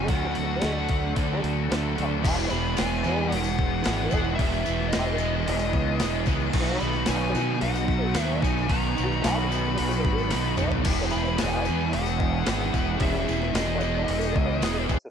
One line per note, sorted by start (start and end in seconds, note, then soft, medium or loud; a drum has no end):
0.00 0.11 F#1 medium
0.08 0.34 D2 medium
0.08 0.62 D3 medium
0.08 0.62 F#3 loud
0.08 0.36 A3 medium
0.08 0.35 D4 loud
0.08 0.34 F#4 medium
0.08 0.34 F#5 loud
0.08 kick loud
0.08 open hi-hat medium
0.35 0.62 D2 medium
0.35 1.15 A3 medium
0.35 1.15 D4 medium
0.35 1.16 F#4 medium
0.35 1.12 F#5 medium
0.35 open hi-hat medium
0.62 0.88 D2 medium
0.62 1.14 D3 medium
0.62 1.15 F#3 medium
0.62 1.16 A3 medium
0.62 1.16 D4 medium
0.62 snare loud
0.62 open hi-hat medium
0.89 1.16 D2 medium
0.89 kick medium
0.89 open hi-hat medium
1.16 1.42 D2 medium
1.16 1.69 D3 medium
1.16 1.70 F#3 medium
1.16 1.70 A3 loud
1.16 1.70 D4 loud
1.16 1.71 F#4 medium
1.16 kick loud
1.16 open hi-hat medium
1.44 1.69 D2 medium
1.44 open hi-hat medium
1.70 1.96 D2 medium
1.70 2.22 D3 medium
1.70 2.22 F#3 medium
1.70 1.96 A3 medium
1.70 1.96 D4 medium
1.70 1.94 F#4 medium
1.70 snare loud
1.70 open hi-hat medium
1.95 2.24 D2 medium
1.95 2.22 A3 medium
1.95 2.22 D4 medium
1.95 2.21 F#4 medium
1.95 open hi-hat medium
2.23 2.50 E1 loud
2.23 4.39 E2 medium
2.23 3.05 B2 medium
2.23 2.76 E3 medium
2.23 2.77 G#3 medium
2.23 2.78 B3 loud
2.23 2.49 E4 loud
2.23 2.78 G#4 loud
2.23 kick loud
2.23 open hi-hat medium
2.23 crash loud
2.38 tambourine soft
2.49 2.77 E1 medium
2.49 2.75 G#3 medium
2.49 2.76 B3 medium
2.49 2.78 E4 medium
2.49 2.78 B5 loud
2.49 tambourine medium
2.64 tambourine soft
2.77 3.05 E1 medium
2.77 3.06 E3 medium
2.77 3.05 G#3 medium
2.77 3.05 B3 medium
2.77 3.02 E4 medium
2.77 3.04 G#4 medium
2.77 3.28 G#5 loud
2.77 snare loud
2.77 open hi-hat medium
2.77 tambourine loud
2.90 tambourine soft
3.03 3.31 E2 medium
3.03 3.29 E3 medium
3.03 3.30 G#3 medium
3.03 3.31 B3 medium
3.03 3.85 E4 medium
3.03 3.31 G#4 medium
3.03 tambourine medium
3.28 3.83 E3 medium
3.28 3.84 G#3 medium
3.28 3.86 B3 medium
3.28 3.85 G#4 medium
3.28 4.41 F#5 loud
3.28 open hi-hat medium
3.32 3.84 E1 medium
3.44 tambourine medium
3.58 kick medium
3.58 tambourine soft
3.84 4.12 G#1 medium
3.84 4.13 E3 medium
3.84 4.12 G#3 medium
3.84 4.12 B3 medium
3.84 4.09 E4 medium
3.84 4.10 G#4 medium
3.84 snare loud
3.84 open hi-hat medium
3.84 tambourine medium
4.10 4.38 E1 medium
4.10 4.39 G#3 medium
4.10 4.40 B3 medium
4.10 4.40 E4 medium
4.10 4.40 G#4 medium
4.10 kick medium
4.10 tambourine medium
4.14 4.38 E3 medium
4.24 tambourine soft
4.35 5.20 E2 loud
4.35 4.88 E5 loud
4.35 kick loud
4.35 open hi-hat medium
4.40 4.65 E1 loud
4.40 5.20 B2 medium
4.40 4.91 E3 medium
4.40 4.92 G#3 loud
4.40 4.93 B3 loud
4.40 4.64 E4 loud
4.40 4.93 G#4 medium
4.52 tambourine soft
4.65 4.93 E1 medium
4.65 4.92 G#3 medium
4.65 4.93 B3 medium
4.65 4.93 E4 medium
4.65 tambourine medium
4.80 snare soft
4.89 5.20 E3 medium
4.89 6.21 D#5 medium
4.89 tambourine loud
4.93 5.46 E1 medium
4.93 5.20 G#3 medium
4.93 5.20 B3 medium
4.93 5.17 E4 medium
4.93 5.18 G#4 medium
4.93 snare loud
4.93 open hi-hat medium
5.05 tambourine soft
5.18 5.44 E3 medium
5.18 5.45 G#3 medium
5.18 5.46 B3 medium
5.18 6.01 E4 medium
5.18 5.46 G#4 medium
5.18 tambourine medium
5.45 5.74 E1 medium
5.45 5.98 E3 medium
5.45 5.99 G#3 medium
5.45 6.00 B3 medium
5.45 6.00 G#4 medium
5.45 open hi-hat medium
5.59 tambourine medium
5.73 6.00 C#2 loud
5.73 kick medium
5.73 tambourine soft
5.99 6.27 E1 medium
5.99 6.27 E3 medium
5.99 6.27 G#3 medium
5.99 6.27 B3 medium
5.99 6.26 E4 medium
5.99 6.25 G#4 medium
5.99 snare loud
5.99 open hi-hat medium
5.99 tambourine loud
6.26 6.53 C#2 medium
6.26 6.53 E3 medium
6.26 6.53 G#3 medium
6.26 6.55 B3 medium
6.26 6.53 E4 medium
6.26 6.52 G#4 medium
6.26 kick medium
6.26 tambourine medium
6.40 tambourine soft
6.53 6.80 B1 loud
6.53 8.69 B2 loud
6.53 7.06 D#3 loud
6.53 7.08 F#3 loud
6.53 7.09 B3 loud
6.53 7.09 D#4 loud
6.53 7.10 F#4 loud
6.53 kick loud
6.53 crash loud
6.67 tambourine soft
6.79 7.07 B1 medium
6.79 7.09 B3 medium
6.79 7.10 D#4 medium
6.79 7.08 B5 loud
6.79 tambourine medium
6.84 7.09 F#3 medium
6.93 snare soft
6.93 tambourine soft
7.06 7.34 B1 loud
7.06 7.62 D#3 medium
7.06 7.60 F#3 medium
7.06 7.36 B3 medium
7.06 7.35 D#4 medium
7.06 7.58 G#5 loud
7.06 snare loud
7.06 open hi-hat medium
7.06 tambourine loud
7.10 7.34 F#4 medium
7.35 7.61 B2 medium
7.35 8.15 F#3 medium
7.35 7.61 B3 medium
7.35 7.62 D#4 medium
7.35 7.62 F#4 medium
7.35 tambourine medium
7.61 8.14 B1 medium
7.61 8.14 F#3 medium
7.61 8.15 B3 medium
7.61 8.16 D#4 medium
7.61 8.16 F#4 medium
7.61 8.23 F#5 loud
7.61 open hi-hat medium
7.76 tambourine medium
7.88 kick medium
7.88 tambourine soft
8.14 8.41 D#2 medium
8.14 8.67 D#3 medium
8.14 8.69 F#3 medium
8.14 8.44 B3 medium
8.14 8.43 D#4 medium
8.14 8.42 F#4 medium
8.14 snare loud
8.14 open hi-hat medium
8.14 tambourine loud
8.23 8.43 E5 loud
8.42 8.69 B1 medium
8.42 8.68 F#3 medium
8.42 8.70 B3 medium
8.42 8.70 D#4 medium
8.42 8.70 F#4 medium
8.42 8.71 G#5 medium
8.42 kick medium
8.42 tambourine medium
8.57 tambourine soft
8.68 8.96 B1 medium
8.68 9.50 B2 medium
8.68 9.20 D#3 medium
8.68 9.22 F#3 medium
8.68 9.23 B3 medium
8.68 9.24 D#4 loud
8.68 9.24 F#4 loud
8.68 9.24 A#5 medium
8.68 kick loud
8.68 open hi-hat medium
8.68 tambourine soft
8.85 tambourine soft
8.95 9.21 F#3 medium
8.95 9.22 B3 medium
8.95 9.23 D#4 medium
8.95 tambourine medium
8.99 9.24 B1 medium
9.12 tambourine soft
9.21 9.76 D#3 medium
9.21 9.76 F#3 medium
9.21 9.53 B3 medium
9.21 9.52 D#4 medium
9.21 9.50 F#4 medium
9.21 10.55 B5 medium
9.21 snare loud
9.21 open hi-hat medium
9.21 tambourine loud
9.25 9.76 B1 medium
9.38 tambourine soft
9.51 10.30 F#3 medium
9.51 9.78 B3 medium
9.51 9.78 D#4 medium
9.51 9.78 F#4 medium
9.51 tambourine medium
9.65 tambourine soft
9.77 10.05 B1 medium
9.77 10.30 F#3 medium
9.77 10.31 B3 medium
9.77 10.32 D#4 medium
9.77 10.32 F#4 medium
9.77 open hi-hat medium
9.77 tambourine soft
9.91 tambourine medium
10.05 10.31 G#1 loud
10.05 kick medium
10.18 tambourine soft
10.30 10.58 B1 medium
10.30 10.83 D#3 medium
10.30 10.83 F#3 medium
10.30 10.59 B3 medium
10.30 10.58 D#4 medium
10.30 10.56 F#4 medium
10.30 snare medium
10.30 open hi-hat medium
10.30 tambourine medium
10.45 tambourine soft
10.57 10.84 F#3 medium
10.57 10.85 B3 medium
10.57 10.85 D#4 medium
10.57 10.83 F#4 medium
10.57 mid tom medium
10.57 tambourine medium
10.61 10.85 B1 medium
10.72 floor tom medium
10.84 11.11 E1 loud
10.84 13.02 E2 loud
10.84 11.66 B2 medium
10.84 11.38 E3 medium
10.84 11.14 G#3 loud
10.84 11.39 B3 medium
10.84 11.39 E4 loud
10.84 11.40 G#4 loud
10.84 kick loud
10.84 open hi-hat medium
10.84 crash loud
10.98 tambourine soft
11.10 11.39 G#3 medium
11.10 11.40 B3 medium
11.10 11.41 E4 medium
11.10 11.39 B5 loud
11.10 tambourine medium
11.15 11.39 E1 medium
11.25 tambourine soft
11.38 11.67 E3 medium
11.38 11.66 G#3 medium
11.38 11.66 B3 medium
11.38 11.66 E4 medium
11.38 11.65 G#4 medium
11.38 11.93 G#5 loud
11.38 snare loud
11.38 open hi-hat medium
11.38 tambourine loud
11.42 11.67 E1 loud
11.52 tambourine soft
11.65 11.91 E3 medium
11.65 12.44 G#3 medium
11.65 11.93 B3 medium
11.65 11.93 E4 medium
11.65 11.93 G#4 medium
11.65 tambourine medium
11.69 11.94 E2 medium
11.92 12.46 E1 medium
11.92 12.45 E3 medium
11.92 12.47 B3 medium
11.92 12.46 E4 medium
11.92 12.47 G#4 medium
11.92 12.97 F#5 loud
11.92 open hi-hat medium
12.06 tambourine medium
12.20 kick medium
12.20 tambourine soft
12.45 12.73 G#1 medium
12.45 12.74 E3 medium
12.45 12.74 G#3 medium
12.45 12.74 B3 medium
12.45 12.73 E4 medium
12.45 12.72 G#4 medium
12.45 snare loud
12.45 open hi-hat medium
12.45 tambourine medium
12.74 13.00 E1 medium
12.74 13.02 E3 medium
12.74 12.98 G#3 medium
12.74 13.02 B3 medium
12.74 13.03 E4 medium
12.74 13.03 G#4 medium
12.74 kick medium
12.74 tambourine medium
12.87 tambourine soft
12.98 13.27 E1 loud
12.98 13.52 E3 loud
12.98 13.28 G#3 loud
12.98 kick loud
12.98 open hi-hat medium
13.02 13.82 E2 medium
13.02 13.82 B2 loud
13.02 13.54 E3 loud
13.02 13.55 B3 loud
13.02 13.55 E4 medium
13.02 13.56 G#4 loud
13.02 13.55 E5 loud
13.15 tambourine soft
13.27 13.53 E1 medium
13.27 13.54 G#3 medium
13.27 13.56 B3 medium
13.27 13.55 E4 medium
13.27 tambourine medium
13.42 snare soft
13.54 14.06 E1 loud
13.54 13.82 E3 medium
13.54 13.82 G#3 medium
13.54 13.82 B3 medium
13.54 13.80 E4 medium
13.54 13.80 G#4 loud
13.54 14.85 D#5 medium
13.54 snare loud
13.54 open hi-hat medium
13.54 tambourine loud
13.81 14.08 E3 medium
13.81 14.60 G#3 medium
13.81 14.09 B3 medium
13.81 14.09 E4 medium
13.81 14.10 G#4 medium
13.81 tambourine medium
14.08 14.34 E1 medium
14.08 14.61 E3 medium
14.08 14.63 B3 medium
14.08 14.62 E4 medium
14.08 14.63 G#4 medium
14.08 open hi-hat medium
14.21 tambourine medium
14.34 14.61 C#2 loud
14.34 kick medium
14.34 tambourine soft
14.62 14.88 E1 medium
14.62 14.90 E3 medium
14.62 14.89 G#3 medium
14.62 14.90 B3 medium
14.62 14.89 E4 medium
14.62 14.88 G#4 medium
14.62 snare loud
14.62 open hi-hat medium
14.62 tambourine loud
14.89 14.99 E1 medium
14.89 14.99 E3 medium
14.89 14.99 G#3 medium
14.89 14.99 B3 medium
14.89 14.99 E4 medium
14.89 14.99 G#4 medium
14.89 kick medium
14.89 tambourine medium